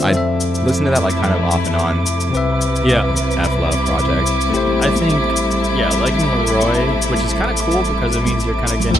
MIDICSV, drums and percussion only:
0, 0, Header, 1, 2, 480
1, 0, Start_track
1, 0, Key_signature, 0, "minor"
1, 0, Tempo, 550459
1, 116, Time_signature, 4, 2, 24, 8
1, 7838, End_track
2, 0, Start_track
2, 0, Title_t, "Drums"
2, 0, Note_on_c, 9, 62, 48
2, 0, Note_on_c, 9, 82, 45
2, 85, Note_off_c, 9, 62, 0
2, 88, Note_off_c, 9, 82, 0
2, 115, Note_on_c, 9, 82, 28
2, 202, Note_off_c, 9, 82, 0
2, 353, Note_on_c, 9, 82, 62
2, 440, Note_off_c, 9, 82, 0
2, 477, Note_on_c, 9, 82, 37
2, 564, Note_off_c, 9, 82, 0
2, 594, Note_on_c, 9, 82, 29
2, 681, Note_off_c, 9, 82, 0
2, 834, Note_on_c, 9, 82, 68
2, 921, Note_off_c, 9, 82, 0
2, 958, Note_on_c, 9, 82, 37
2, 1046, Note_off_c, 9, 82, 0
2, 1079, Note_on_c, 9, 82, 25
2, 1166, Note_off_c, 9, 82, 0
2, 1316, Note_on_c, 9, 82, 72
2, 1404, Note_off_c, 9, 82, 0
2, 1439, Note_on_c, 9, 82, 39
2, 1526, Note_off_c, 9, 82, 0
2, 1560, Note_on_c, 9, 82, 27
2, 1648, Note_off_c, 9, 82, 0
2, 1798, Note_on_c, 9, 82, 66
2, 1886, Note_off_c, 9, 82, 0
2, 1922, Note_on_c, 9, 82, 39
2, 2009, Note_off_c, 9, 82, 0
2, 2043, Note_on_c, 9, 82, 29
2, 2131, Note_off_c, 9, 82, 0
2, 2279, Note_on_c, 9, 82, 65
2, 2367, Note_off_c, 9, 82, 0
2, 2404, Note_on_c, 9, 82, 39
2, 2491, Note_off_c, 9, 82, 0
2, 2521, Note_on_c, 9, 82, 29
2, 2608, Note_off_c, 9, 82, 0
2, 2760, Note_on_c, 9, 82, 67
2, 2847, Note_off_c, 9, 82, 0
2, 2886, Note_on_c, 9, 82, 34
2, 2973, Note_off_c, 9, 82, 0
2, 3001, Note_on_c, 9, 82, 29
2, 3088, Note_off_c, 9, 82, 0
2, 3240, Note_on_c, 9, 82, 70
2, 3328, Note_off_c, 9, 82, 0
2, 3366, Note_on_c, 9, 82, 38
2, 3454, Note_off_c, 9, 82, 0
2, 3480, Note_on_c, 9, 82, 29
2, 3567, Note_off_c, 9, 82, 0
2, 3718, Note_on_c, 9, 82, 68
2, 3805, Note_off_c, 9, 82, 0
2, 3845, Note_on_c, 9, 82, 42
2, 3932, Note_off_c, 9, 82, 0
2, 3960, Note_on_c, 9, 82, 31
2, 4048, Note_off_c, 9, 82, 0
2, 4074, Note_on_c, 9, 63, 54
2, 4162, Note_off_c, 9, 63, 0
2, 4201, Note_on_c, 9, 82, 68
2, 4288, Note_off_c, 9, 82, 0
2, 4323, Note_on_c, 9, 63, 58
2, 4324, Note_on_c, 9, 62, 49
2, 4328, Note_on_c, 9, 82, 42
2, 4410, Note_off_c, 9, 63, 0
2, 4411, Note_off_c, 9, 62, 0
2, 4415, Note_off_c, 9, 82, 0
2, 4443, Note_on_c, 9, 82, 30
2, 4530, Note_off_c, 9, 82, 0
2, 4569, Note_on_c, 9, 62, 48
2, 4656, Note_off_c, 9, 62, 0
2, 4678, Note_on_c, 9, 82, 73
2, 4765, Note_off_c, 9, 82, 0
2, 4804, Note_on_c, 9, 82, 38
2, 4892, Note_off_c, 9, 82, 0
2, 4920, Note_on_c, 9, 82, 29
2, 5007, Note_off_c, 9, 82, 0
2, 5156, Note_on_c, 9, 82, 74
2, 5243, Note_off_c, 9, 82, 0
2, 5286, Note_on_c, 9, 82, 41
2, 5373, Note_off_c, 9, 82, 0
2, 5398, Note_on_c, 9, 62, 32
2, 5401, Note_on_c, 9, 82, 31
2, 5485, Note_off_c, 9, 62, 0
2, 5488, Note_off_c, 9, 82, 0
2, 5639, Note_on_c, 9, 82, 74
2, 5727, Note_off_c, 9, 82, 0
2, 5763, Note_on_c, 9, 62, 42
2, 5764, Note_on_c, 9, 82, 42
2, 5850, Note_off_c, 9, 62, 0
2, 5851, Note_off_c, 9, 82, 0
2, 5879, Note_on_c, 9, 82, 29
2, 5966, Note_off_c, 9, 82, 0
2, 6009, Note_on_c, 9, 63, 57
2, 6097, Note_off_c, 9, 63, 0
2, 6121, Note_on_c, 9, 82, 68
2, 6209, Note_off_c, 9, 82, 0
2, 6246, Note_on_c, 9, 82, 37
2, 6248, Note_on_c, 9, 62, 51
2, 6248, Note_on_c, 9, 63, 56
2, 6333, Note_off_c, 9, 82, 0
2, 6335, Note_off_c, 9, 62, 0
2, 6335, Note_off_c, 9, 63, 0
2, 6362, Note_on_c, 9, 82, 31
2, 6449, Note_off_c, 9, 82, 0
2, 6487, Note_on_c, 9, 62, 51
2, 6575, Note_off_c, 9, 62, 0
2, 6600, Note_on_c, 9, 82, 72
2, 6688, Note_off_c, 9, 82, 0
2, 6725, Note_on_c, 9, 82, 38
2, 6812, Note_off_c, 9, 82, 0
2, 6843, Note_on_c, 9, 82, 30
2, 6930, Note_off_c, 9, 82, 0
2, 7082, Note_on_c, 9, 82, 73
2, 7170, Note_off_c, 9, 82, 0
2, 7198, Note_on_c, 9, 63, 66
2, 7206, Note_on_c, 9, 64, 78
2, 7210, Note_on_c, 9, 82, 44
2, 7285, Note_off_c, 9, 63, 0
2, 7293, Note_off_c, 9, 64, 0
2, 7297, Note_off_c, 9, 82, 0
2, 7325, Note_on_c, 9, 82, 29
2, 7412, Note_off_c, 9, 82, 0
2, 7445, Note_on_c, 9, 62, 27
2, 7533, Note_off_c, 9, 62, 0
2, 7563, Note_on_c, 9, 82, 77
2, 7650, Note_off_c, 9, 82, 0
2, 7672, Note_on_c, 9, 64, 67
2, 7678, Note_on_c, 9, 62, 45
2, 7687, Note_on_c, 9, 82, 43
2, 7759, Note_off_c, 9, 64, 0
2, 7765, Note_off_c, 9, 62, 0
2, 7774, Note_off_c, 9, 82, 0
2, 7799, Note_on_c, 9, 36, 102
2, 7800, Note_on_c, 9, 82, 31
2, 7838, Note_off_c, 9, 36, 0
2, 7838, Note_off_c, 9, 82, 0
2, 7838, End_track
0, 0, End_of_file